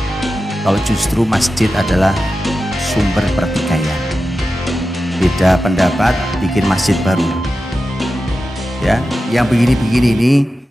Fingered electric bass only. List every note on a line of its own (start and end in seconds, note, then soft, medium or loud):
0.00 0.34 G#1 medium
0.35 0.75 G#2 medium
0.77 1.04 G#1 loud
1.33 1.72 F1 medium
1.74 2.14 D#2 medium
2.16 2.56 G#1 medium
2.58 2.71 G#2 medium
2.72 3.51 F1 medium
3.55 3.95 D2 medium
3.97 4.36 C2 medium
4.38 4.78 F1 medium
4.80 5.20 F2 medium
5.22 5.48 F1 loud
5.77 6.17 D2 loud
6.18 6.58 C2 medium
6.61 7.00 F1 medium
7.02 7.42 F2 medium
7.45 7.58 C2 medium
7.72 8.38 C2 medium
8.42 8.81 C2 medium
8.84 9.10 E2 medium
9.39 9.52 C2 medium
9.67 9.80 C2 medium
9.95 10.21 C2 medium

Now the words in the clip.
Kalau justru masjid adalah sumber pertikaian. Beda pendapat, bikin masjid baru ya yang begini-begini ini